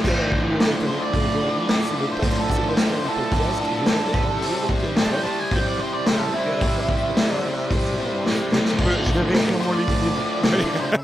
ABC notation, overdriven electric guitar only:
X:1
M:4/4
L:1/8
Q:1/4=110
K:Dm
V:1 name="Overdriven electric guitar" clef=bass
[D,,A,,D,] [D,,A,,D,] [D,,A,,D,] [D,,A,,D,] [D,,A,,D,] [D,,A,,D,] [D,,A,,D,] [D,,A,,D,] | [D,,A,,D,] [D,,A,,D,] [D,,A,,D,] [D,,A,,D,] [D,,A,,D,] [D,,A,,D,] [D,,A,,D,] [C,G,C] | [C,G,C] [C,G,C] [C,G,C] [C,G,C] [C,G,C] [C,G,C] [C,G,C] [C,G,C] | [C,G,C] [C,G,C] [C,G,C] [C,G,C] [C,G,C] [C,G,C] [C,G,C] [C,G,C] |
[D,,A,,D,] [D,,A,,D,] [D,,A,,D,] [D,,A,,D,] [D,,A,,D,] [D,,A,,D,] [D,,A,,D,] [D,,A,,D,] |]